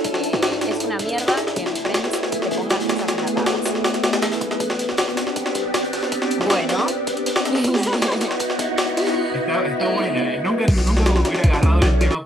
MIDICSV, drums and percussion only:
0, 0, Header, 1, 2, 480
1, 0, Start_track
1, 0, Tempo, 379747
1, 58, Time_signature, 4, 2, 24, 8
1, 15356, End_track
2, 0, Start_track
2, 0, Title_t, "Drums"
2, 54, Note_on_c, 9, 42, 83
2, 55, Note_off_c, 9, 42, 0
2, 55, Note_on_c, 9, 42, 86
2, 57, Note_on_c, 9, 36, 101
2, 177, Note_on_c, 9, 38, 52
2, 182, Note_off_c, 9, 42, 0
2, 184, Note_off_c, 9, 36, 0
2, 297, Note_on_c, 9, 42, 65
2, 303, Note_off_c, 9, 38, 0
2, 419, Note_on_c, 9, 38, 54
2, 423, Note_off_c, 9, 42, 0
2, 537, Note_off_c, 9, 38, 0
2, 537, Note_on_c, 9, 38, 116
2, 537, Note_on_c, 9, 42, 87
2, 539, Note_off_c, 9, 42, 0
2, 539, Note_on_c, 9, 42, 80
2, 541, Note_off_c, 9, 38, 0
2, 541, Note_on_c, 9, 38, 115
2, 658, Note_off_c, 9, 38, 0
2, 658, Note_on_c, 9, 38, 41
2, 665, Note_off_c, 9, 42, 0
2, 775, Note_off_c, 9, 38, 0
2, 775, Note_on_c, 9, 38, 55
2, 775, Note_on_c, 9, 42, 67
2, 780, Note_off_c, 9, 42, 0
2, 780, Note_on_c, 9, 42, 72
2, 897, Note_off_c, 9, 38, 0
2, 897, Note_on_c, 9, 38, 47
2, 907, Note_off_c, 9, 42, 0
2, 1015, Note_on_c, 9, 42, 88
2, 1024, Note_off_c, 9, 38, 0
2, 1028, Note_off_c, 9, 42, 0
2, 1028, Note_on_c, 9, 42, 74
2, 1155, Note_off_c, 9, 42, 0
2, 1255, Note_on_c, 9, 38, 51
2, 1256, Note_on_c, 9, 42, 69
2, 1257, Note_on_c, 9, 36, 93
2, 1260, Note_off_c, 9, 42, 0
2, 1260, Note_on_c, 9, 42, 57
2, 1378, Note_off_c, 9, 42, 0
2, 1378, Note_on_c, 9, 42, 41
2, 1381, Note_off_c, 9, 38, 0
2, 1384, Note_off_c, 9, 36, 0
2, 1495, Note_off_c, 9, 42, 0
2, 1495, Note_on_c, 9, 42, 90
2, 1498, Note_on_c, 9, 38, 95
2, 1509, Note_off_c, 9, 42, 0
2, 1509, Note_on_c, 9, 42, 83
2, 1618, Note_off_c, 9, 38, 0
2, 1618, Note_on_c, 9, 38, 110
2, 1635, Note_off_c, 9, 42, 0
2, 1736, Note_off_c, 9, 38, 0
2, 1736, Note_on_c, 9, 38, 57
2, 1736, Note_on_c, 9, 42, 65
2, 1738, Note_off_c, 9, 42, 0
2, 1738, Note_on_c, 9, 42, 66
2, 1858, Note_off_c, 9, 38, 0
2, 1858, Note_on_c, 9, 38, 42
2, 1865, Note_off_c, 9, 42, 0
2, 1975, Note_on_c, 9, 42, 83
2, 1977, Note_off_c, 9, 42, 0
2, 1977, Note_on_c, 9, 36, 108
2, 1977, Note_on_c, 9, 42, 76
2, 1984, Note_off_c, 9, 38, 0
2, 2098, Note_on_c, 9, 38, 54
2, 2100, Note_off_c, 9, 38, 0
2, 2100, Note_on_c, 9, 38, 36
2, 2103, Note_off_c, 9, 36, 0
2, 2103, Note_off_c, 9, 42, 0
2, 2217, Note_on_c, 9, 42, 65
2, 2220, Note_off_c, 9, 38, 0
2, 2220, Note_on_c, 9, 38, 45
2, 2224, Note_off_c, 9, 42, 0
2, 2224, Note_on_c, 9, 42, 71
2, 2337, Note_off_c, 9, 38, 0
2, 2337, Note_on_c, 9, 38, 49
2, 2350, Note_off_c, 9, 42, 0
2, 2454, Note_off_c, 9, 38, 0
2, 2454, Note_on_c, 9, 38, 110
2, 2454, Note_on_c, 9, 42, 86
2, 2456, Note_off_c, 9, 38, 0
2, 2456, Note_on_c, 9, 38, 117
2, 2460, Note_off_c, 9, 42, 0
2, 2460, Note_on_c, 9, 42, 80
2, 2578, Note_off_c, 9, 38, 0
2, 2578, Note_on_c, 9, 38, 49
2, 2579, Note_off_c, 9, 42, 0
2, 2579, Note_on_c, 9, 42, 37
2, 2695, Note_off_c, 9, 38, 0
2, 2695, Note_off_c, 9, 42, 0
2, 2695, Note_on_c, 9, 38, 58
2, 2695, Note_on_c, 9, 42, 67
2, 2698, Note_off_c, 9, 42, 0
2, 2698, Note_on_c, 9, 42, 74
2, 2820, Note_off_c, 9, 38, 0
2, 2820, Note_on_c, 9, 38, 50
2, 2825, Note_off_c, 9, 42, 0
2, 2933, Note_on_c, 9, 42, 89
2, 2936, Note_off_c, 9, 42, 0
2, 2936, Note_on_c, 9, 42, 83
2, 2937, Note_on_c, 9, 36, 105
2, 2946, Note_off_c, 9, 38, 0
2, 3059, Note_on_c, 9, 38, 51
2, 3062, Note_off_c, 9, 42, 0
2, 3063, Note_off_c, 9, 36, 0
2, 3171, Note_on_c, 9, 42, 81
2, 3179, Note_off_c, 9, 38, 0
2, 3179, Note_on_c, 9, 38, 91
2, 3298, Note_off_c, 9, 42, 0
2, 3303, Note_on_c, 9, 42, 36
2, 3305, Note_off_c, 9, 38, 0
2, 3406, Note_off_c, 9, 42, 0
2, 3406, Note_on_c, 9, 42, 57
2, 3419, Note_off_c, 9, 42, 0
2, 3419, Note_on_c, 9, 38, 114
2, 3419, Note_on_c, 9, 42, 88
2, 3540, Note_off_c, 9, 38, 0
2, 3540, Note_off_c, 9, 42, 0
2, 3540, Note_on_c, 9, 38, 99
2, 3540, Note_on_c, 9, 42, 80
2, 3658, Note_off_c, 9, 38, 0
2, 3658, Note_off_c, 9, 42, 0
2, 3658, Note_on_c, 9, 38, 102
2, 3658, Note_on_c, 9, 42, 76
2, 3771, Note_off_c, 9, 42, 0
2, 3771, Note_on_c, 9, 42, 55
2, 3781, Note_off_c, 9, 38, 0
2, 3781, Note_on_c, 9, 38, 37
2, 3891, Note_off_c, 9, 42, 0
2, 3891, Note_on_c, 9, 42, 80
2, 3898, Note_off_c, 9, 38, 0
2, 3898, Note_off_c, 9, 42, 0
2, 3898, Note_on_c, 9, 38, 102
2, 3898, Note_on_c, 9, 42, 79
2, 4020, Note_off_c, 9, 38, 0
2, 4020, Note_on_c, 9, 38, 51
2, 4025, Note_off_c, 9, 42, 0
2, 4128, Note_on_c, 9, 42, 62
2, 4139, Note_off_c, 9, 42, 0
2, 4139, Note_on_c, 9, 42, 67
2, 4147, Note_off_c, 9, 38, 0
2, 4259, Note_on_c, 9, 38, 55
2, 4265, Note_off_c, 9, 42, 0
2, 4377, Note_off_c, 9, 38, 0
2, 4377, Note_on_c, 9, 38, 114
2, 4377, Note_on_c, 9, 42, 90
2, 4379, Note_off_c, 9, 42, 0
2, 4379, Note_on_c, 9, 42, 79
2, 4383, Note_off_c, 9, 38, 0
2, 4383, Note_on_c, 9, 38, 120
2, 4500, Note_off_c, 9, 38, 0
2, 4500, Note_on_c, 9, 38, 43
2, 4505, Note_off_c, 9, 42, 0
2, 4617, Note_on_c, 9, 42, 70
2, 4619, Note_off_c, 9, 38, 0
2, 4619, Note_off_c, 9, 42, 0
2, 4619, Note_on_c, 9, 38, 55
2, 4619, Note_on_c, 9, 42, 68
2, 4740, Note_off_c, 9, 38, 0
2, 4740, Note_on_c, 9, 38, 47
2, 4745, Note_off_c, 9, 42, 0
2, 4857, Note_off_c, 9, 38, 0
2, 4857, Note_on_c, 9, 38, 98
2, 4860, Note_on_c, 9, 42, 93
2, 4981, Note_off_c, 9, 38, 0
2, 4981, Note_off_c, 9, 42, 0
2, 4981, Note_on_c, 9, 38, 52
2, 4981, Note_on_c, 9, 42, 60
2, 5100, Note_off_c, 9, 38, 0
2, 5100, Note_off_c, 9, 42, 0
2, 5100, Note_on_c, 9, 38, 107
2, 5100, Note_on_c, 9, 42, 78
2, 5101, Note_off_c, 9, 42, 0
2, 5101, Note_on_c, 9, 42, 61
2, 5221, Note_off_c, 9, 38, 0
2, 5221, Note_off_c, 9, 42, 0
2, 5221, Note_on_c, 9, 38, 103
2, 5221, Note_on_c, 9, 42, 79
2, 5333, Note_off_c, 9, 38, 0
2, 5333, Note_off_c, 9, 42, 0
2, 5333, Note_on_c, 9, 38, 104
2, 5333, Note_on_c, 9, 42, 72
2, 5339, Note_off_c, 9, 38, 0
2, 5339, Note_off_c, 9, 42, 0
2, 5339, Note_on_c, 9, 38, 100
2, 5339, Note_on_c, 9, 42, 77
2, 5456, Note_off_c, 9, 38, 0
2, 5456, Note_off_c, 9, 42, 0
2, 5456, Note_on_c, 9, 38, 101
2, 5456, Note_on_c, 9, 42, 82
2, 5461, Note_off_c, 9, 38, 0
2, 5461, Note_on_c, 9, 38, 38
2, 5572, Note_off_c, 9, 42, 0
2, 5572, Note_on_c, 9, 42, 71
2, 5577, Note_on_c, 9, 36, 95
2, 5579, Note_off_c, 9, 42, 0
2, 5579, Note_on_c, 9, 42, 77
2, 5587, Note_off_c, 9, 38, 0
2, 5701, Note_on_c, 9, 38, 50
2, 5704, Note_off_c, 9, 36, 0
2, 5705, Note_off_c, 9, 42, 0
2, 5817, Note_on_c, 9, 36, 107
2, 5817, Note_on_c, 9, 42, 85
2, 5820, Note_off_c, 9, 42, 0
2, 5820, Note_on_c, 9, 42, 94
2, 5827, Note_off_c, 9, 38, 0
2, 5929, Note_on_c, 9, 38, 41
2, 5940, Note_off_c, 9, 38, 0
2, 5940, Note_on_c, 9, 38, 53
2, 5943, Note_off_c, 9, 36, 0
2, 5946, Note_off_c, 9, 42, 0
2, 6058, Note_on_c, 9, 42, 70
2, 6062, Note_off_c, 9, 38, 0
2, 6062, Note_off_c, 9, 42, 0
2, 6062, Note_on_c, 9, 38, 44
2, 6062, Note_on_c, 9, 42, 68
2, 6178, Note_off_c, 9, 38, 0
2, 6178, Note_on_c, 9, 38, 50
2, 6188, Note_off_c, 9, 42, 0
2, 6286, Note_on_c, 9, 42, 87
2, 6293, Note_off_c, 9, 38, 0
2, 6293, Note_on_c, 9, 38, 114
2, 6297, Note_off_c, 9, 38, 0
2, 6297, Note_off_c, 9, 42, 0
2, 6297, Note_on_c, 9, 38, 115
2, 6297, Note_on_c, 9, 42, 86
2, 6418, Note_off_c, 9, 38, 0
2, 6418, Note_on_c, 9, 38, 48
2, 6423, Note_off_c, 9, 42, 0
2, 6430, Note_on_c, 9, 42, 42
2, 6536, Note_off_c, 9, 38, 0
2, 6536, Note_off_c, 9, 42, 0
2, 6536, Note_on_c, 9, 38, 57
2, 6536, Note_on_c, 9, 42, 72
2, 6540, Note_off_c, 9, 42, 0
2, 6540, Note_on_c, 9, 42, 67
2, 6658, Note_off_c, 9, 38, 0
2, 6658, Note_on_c, 9, 38, 48
2, 6666, Note_off_c, 9, 42, 0
2, 6775, Note_on_c, 9, 42, 88
2, 6776, Note_on_c, 9, 36, 110
2, 6778, Note_off_c, 9, 42, 0
2, 6778, Note_on_c, 9, 42, 83
2, 6784, Note_off_c, 9, 38, 0
2, 6898, Note_on_c, 9, 38, 51
2, 6902, Note_off_c, 9, 36, 0
2, 6904, Note_off_c, 9, 42, 0
2, 7009, Note_on_c, 9, 42, 63
2, 7014, Note_off_c, 9, 38, 0
2, 7014, Note_on_c, 9, 38, 57
2, 7015, Note_off_c, 9, 42, 0
2, 7015, Note_on_c, 9, 42, 70
2, 7140, Note_off_c, 9, 38, 0
2, 7141, Note_off_c, 9, 42, 0
2, 7255, Note_on_c, 9, 42, 94
2, 7256, Note_off_c, 9, 42, 0
2, 7256, Note_on_c, 9, 38, 115
2, 7256, Note_on_c, 9, 42, 88
2, 7264, Note_off_c, 9, 38, 0
2, 7264, Note_on_c, 9, 38, 125
2, 7382, Note_off_c, 9, 42, 0
2, 7385, Note_on_c, 9, 42, 44
2, 7390, Note_off_c, 9, 38, 0
2, 7495, Note_on_c, 9, 46, 81
2, 7497, Note_off_c, 9, 42, 0
2, 7497, Note_on_c, 9, 38, 37
2, 7497, Note_on_c, 9, 42, 68
2, 7608, Note_off_c, 9, 42, 0
2, 7608, Note_on_c, 9, 42, 39
2, 7618, Note_off_c, 9, 38, 0
2, 7618, Note_on_c, 9, 38, 38
2, 7622, Note_off_c, 9, 46, 0
2, 7734, Note_off_c, 9, 42, 0
2, 7735, Note_on_c, 9, 42, 86
2, 7736, Note_on_c, 9, 36, 114
2, 7739, Note_off_c, 9, 42, 0
2, 7739, Note_on_c, 9, 42, 86
2, 7744, Note_off_c, 9, 38, 0
2, 7860, Note_on_c, 9, 38, 52
2, 7862, Note_off_c, 9, 36, 0
2, 7865, Note_off_c, 9, 42, 0
2, 7972, Note_on_c, 9, 42, 60
2, 7979, Note_off_c, 9, 42, 0
2, 7979, Note_on_c, 9, 42, 71
2, 7987, Note_off_c, 9, 38, 0
2, 8100, Note_on_c, 9, 38, 58
2, 8105, Note_off_c, 9, 42, 0
2, 8215, Note_on_c, 9, 42, 87
2, 8217, Note_off_c, 9, 38, 0
2, 8217, Note_off_c, 9, 42, 0
2, 8217, Note_on_c, 9, 38, 115
2, 8217, Note_on_c, 9, 42, 89
2, 8222, Note_off_c, 9, 38, 0
2, 8222, Note_on_c, 9, 38, 108
2, 8339, Note_off_c, 9, 38, 0
2, 8339, Note_on_c, 9, 38, 44
2, 8343, Note_off_c, 9, 42, 0
2, 8457, Note_off_c, 9, 38, 0
2, 8457, Note_on_c, 9, 38, 56
2, 8457, Note_on_c, 9, 42, 68
2, 8461, Note_off_c, 9, 42, 0
2, 8461, Note_on_c, 9, 42, 70
2, 8580, Note_off_c, 9, 38, 0
2, 8580, Note_on_c, 9, 38, 47
2, 8588, Note_off_c, 9, 42, 0
2, 8697, Note_on_c, 9, 42, 89
2, 8698, Note_off_c, 9, 42, 0
2, 8698, Note_on_c, 9, 42, 73
2, 8706, Note_off_c, 9, 38, 0
2, 8825, Note_off_c, 9, 42, 0
2, 8936, Note_on_c, 9, 42, 64
2, 8937, Note_off_c, 9, 42, 0
2, 8937, Note_on_c, 9, 42, 70
2, 8938, Note_on_c, 9, 36, 98
2, 8938, Note_on_c, 9, 38, 50
2, 9062, Note_off_c, 9, 42, 0
2, 9062, Note_on_c, 9, 42, 45
2, 9064, Note_off_c, 9, 36, 0
2, 9065, Note_off_c, 9, 38, 0
2, 9179, Note_off_c, 9, 42, 0
2, 9179, Note_on_c, 9, 42, 90
2, 9181, Note_on_c, 9, 38, 104
2, 9185, Note_off_c, 9, 42, 0
2, 9185, Note_on_c, 9, 42, 77
2, 9300, Note_off_c, 9, 38, 0
2, 9300, Note_on_c, 9, 38, 116
2, 9311, Note_off_c, 9, 42, 0
2, 9420, Note_off_c, 9, 38, 0
2, 9420, Note_on_c, 9, 38, 56
2, 9420, Note_on_c, 9, 42, 67
2, 9424, Note_off_c, 9, 42, 0
2, 9424, Note_on_c, 9, 42, 67
2, 9542, Note_off_c, 9, 38, 0
2, 9542, Note_on_c, 9, 38, 44
2, 9551, Note_off_c, 9, 42, 0
2, 9658, Note_on_c, 9, 42, 90
2, 9659, Note_on_c, 9, 36, 111
2, 9660, Note_off_c, 9, 42, 0
2, 9660, Note_on_c, 9, 42, 88
2, 9668, Note_off_c, 9, 38, 0
2, 9776, Note_on_c, 9, 38, 40
2, 9783, Note_off_c, 9, 38, 0
2, 9783, Note_on_c, 9, 38, 55
2, 9785, Note_off_c, 9, 36, 0
2, 9787, Note_off_c, 9, 42, 0
2, 9895, Note_on_c, 9, 42, 70
2, 9900, Note_off_c, 9, 42, 0
2, 9900, Note_on_c, 9, 42, 72
2, 9906, Note_off_c, 9, 38, 0
2, 9906, Note_on_c, 9, 38, 51
2, 10021, Note_off_c, 9, 38, 0
2, 10021, Note_on_c, 9, 38, 53
2, 10026, Note_off_c, 9, 42, 0
2, 10133, Note_off_c, 9, 38, 0
2, 10133, Note_on_c, 9, 38, 118
2, 10138, Note_off_c, 9, 38, 0
2, 10138, Note_on_c, 9, 38, 118
2, 10138, Note_on_c, 9, 42, 88
2, 10139, Note_off_c, 9, 42, 0
2, 10139, Note_on_c, 9, 42, 83
2, 10254, Note_off_c, 9, 42, 0
2, 10254, Note_on_c, 9, 42, 41
2, 10261, Note_off_c, 9, 38, 0
2, 10261, Note_on_c, 9, 38, 52
2, 10372, Note_off_c, 9, 42, 0
2, 10372, Note_on_c, 9, 42, 69
2, 10378, Note_off_c, 9, 38, 0
2, 10378, Note_off_c, 9, 42, 0
2, 10378, Note_on_c, 9, 38, 58
2, 10378, Note_on_c, 9, 42, 74
2, 10502, Note_off_c, 9, 38, 0
2, 10502, Note_on_c, 9, 38, 51
2, 10505, Note_off_c, 9, 42, 0
2, 10612, Note_on_c, 9, 42, 89
2, 10619, Note_on_c, 9, 36, 111
2, 10620, Note_off_c, 9, 42, 0
2, 10620, Note_on_c, 9, 42, 89
2, 10628, Note_off_c, 9, 38, 0
2, 10741, Note_on_c, 9, 38, 54
2, 10745, Note_off_c, 9, 36, 0
2, 10747, Note_off_c, 9, 42, 0
2, 10853, Note_off_c, 9, 38, 0
2, 10853, Note_on_c, 9, 38, 57
2, 10860, Note_on_c, 9, 42, 71
2, 10864, Note_off_c, 9, 42, 0
2, 10864, Note_on_c, 9, 42, 65
2, 10980, Note_off_c, 9, 38, 0
2, 10990, Note_off_c, 9, 42, 0
2, 11093, Note_on_c, 9, 38, 117
2, 11099, Note_off_c, 9, 38, 0
2, 11099, Note_on_c, 9, 38, 118
2, 11099, Note_on_c, 9, 42, 92
2, 11105, Note_off_c, 9, 42, 0
2, 11105, Note_on_c, 9, 42, 86
2, 11213, Note_off_c, 9, 42, 0
2, 11213, Note_on_c, 9, 42, 39
2, 11225, Note_off_c, 9, 38, 0
2, 11339, Note_off_c, 9, 42, 0
2, 11339, Note_on_c, 9, 46, 87
2, 11340, Note_on_c, 9, 38, 36
2, 11340, Note_on_c, 9, 42, 68
2, 11455, Note_off_c, 9, 42, 0
2, 11455, Note_on_c, 9, 42, 42
2, 11461, Note_off_c, 9, 38, 0
2, 11461, Note_on_c, 9, 38, 41
2, 11466, Note_off_c, 9, 46, 0
2, 11581, Note_off_c, 9, 42, 0
2, 11588, Note_off_c, 9, 38, 0
2, 13499, Note_on_c, 9, 36, 108
2, 13499, Note_on_c, 9, 42, 87
2, 13499, Note_on_c, 9, 49, 91
2, 13621, Note_on_c, 9, 38, 56
2, 13625, Note_off_c, 9, 36, 0
2, 13625, Note_off_c, 9, 42, 0
2, 13625, Note_off_c, 9, 49, 0
2, 13740, Note_on_c, 9, 42, 71
2, 13748, Note_off_c, 9, 38, 0
2, 13861, Note_on_c, 9, 38, 53
2, 13866, Note_off_c, 9, 42, 0
2, 13979, Note_off_c, 9, 38, 0
2, 13979, Note_on_c, 9, 38, 117
2, 13979, Note_on_c, 9, 42, 91
2, 14101, Note_off_c, 9, 38, 0
2, 14101, Note_on_c, 9, 38, 49
2, 14106, Note_off_c, 9, 42, 0
2, 14218, Note_off_c, 9, 38, 0
2, 14218, Note_on_c, 9, 38, 57
2, 14218, Note_on_c, 9, 42, 73
2, 14339, Note_off_c, 9, 38, 0
2, 14339, Note_on_c, 9, 38, 51
2, 14345, Note_off_c, 9, 42, 0
2, 14456, Note_on_c, 9, 42, 88
2, 14457, Note_on_c, 9, 36, 109
2, 14466, Note_off_c, 9, 38, 0
2, 14580, Note_on_c, 9, 38, 53
2, 14582, Note_off_c, 9, 42, 0
2, 14584, Note_off_c, 9, 36, 0
2, 14698, Note_on_c, 9, 42, 70
2, 14706, Note_off_c, 9, 38, 0
2, 14825, Note_off_c, 9, 42, 0
2, 14938, Note_on_c, 9, 38, 115
2, 14938, Note_on_c, 9, 42, 91
2, 15065, Note_off_c, 9, 38, 0
2, 15065, Note_off_c, 9, 42, 0
2, 15179, Note_on_c, 9, 38, 37
2, 15179, Note_on_c, 9, 42, 68
2, 15303, Note_off_c, 9, 38, 0
2, 15303, Note_on_c, 9, 38, 40
2, 15306, Note_off_c, 9, 42, 0
2, 15356, Note_off_c, 9, 38, 0
2, 15356, End_track
0, 0, End_of_file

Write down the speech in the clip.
que es una mierda que en Friends te pongan risas enlatadas. Bueno. Está, está buena. Eh, nunca, nunca hubiera agarrado el tema